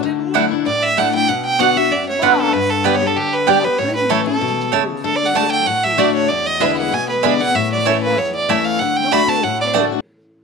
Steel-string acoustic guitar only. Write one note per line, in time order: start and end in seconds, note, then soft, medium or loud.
0.03 0.63 D3 medium
0.35 0.51 F#3 medium
0.35 0.51 A3 medium
0.35 0.51 D4 medium
0.35 0.50 E4 medium
0.51 0.66 D4 medium
0.51 0.65 E4 medium
0.66 1.26 A2 medium
0.97 1.13 F#3 medium
0.97 1.13 A3 medium
0.97 1.14 D4 medium
0.97 1.13 E4 loud
1.14 1.29 D4 soft
1.14 1.28 E4 medium
1.29 1.88 B2 loud
1.60 1.76 D3 medium
1.60 1.76 B3 medium
1.60 1.76 D4 medium
1.60 1.75 F#4 medium
1.76 1.92 D4 soft
1.76 1.90 F#4 medium
1.91 2.51 F#2 medium
2.22 2.52 D3 medium
2.22 2.52 B3 medium
2.22 2.53 D4 loud
2.22 2.53 F#4 loud
2.54 3.14 G2 medium
2.85 3.01 D3 medium
2.85 3.02 G3 medium
2.85 3.02 B3 medium
2.85 3.01 G4 medium
3.02 3.17 B3 medium
3.02 3.16 G4 medium
3.16 3.46 D3 medium
3.47 3.64 D3 medium
3.47 3.64 G3 loud
3.47 3.64 B3 medium
3.47 3.62 G4 loud
3.64 3.79 B3 soft
3.64 3.78 G4 medium
3.79 4.39 A2 medium
4.10 4.26 E3 medium
4.10 4.27 A3 medium
4.10 4.27 C#4 medium
4.10 4.26 E4 medium
4.27 4.42 C#4 medium
4.27 4.41 E4 medium
4.41 4.71 B2 medium
4.73 5.03 C#3 medium
5.04 5.33 D3 medium
5.34 5.65 D3 medium
5.34 5.65 A3 medium
5.34 5.65 D4 medium
5.34 5.66 F#4 medium
5.66 6.26 A2 medium
5.97 6.28 D3 medium
5.97 6.28 A3 medium
5.97 6.28 D4 loud
5.97 6.28 F#4 loud
6.30 6.89 E2 medium
6.60 6.90 D3 medium
6.60 6.91 G#3 medium
6.60 6.91 B3 medium
6.60 6.91 E4 loud
6.92 7.52 B2 medium
7.24 7.40 D3 medium
7.24 7.40 G#3 loud
7.24 7.40 B3 loud
7.24 7.39 E4 medium
7.40 7.55 B3 soft
7.40 7.54 E4 medium
7.55 8.14 A2 loud
7.85 8.15 E3 loud
7.85 8.16 A3 medium
7.85 8.16 C#4 medium
7.85 8.16 E4 loud
8.17 8.77 E2 medium
8.49 8.79 E3 medium
8.49 8.79 A3 loud
8.49 8.79 C#4 loud
8.49 8.79 E4 loud
8.81 9.11 D3 medium
9.12 9.42 D3 medium
9.12 9.42 A3 medium
9.12 9.42 D4 medium
9.12 9.42 F#4 medium
9.44 10.01 A2 medium
9.75 9.90 D3 loud
9.75 9.91 A3 medium
9.75 9.91 D4 medium
9.75 9.91 F#4 loud
9.92 10.01 D4 soft
9.92 10.01 F#4 medium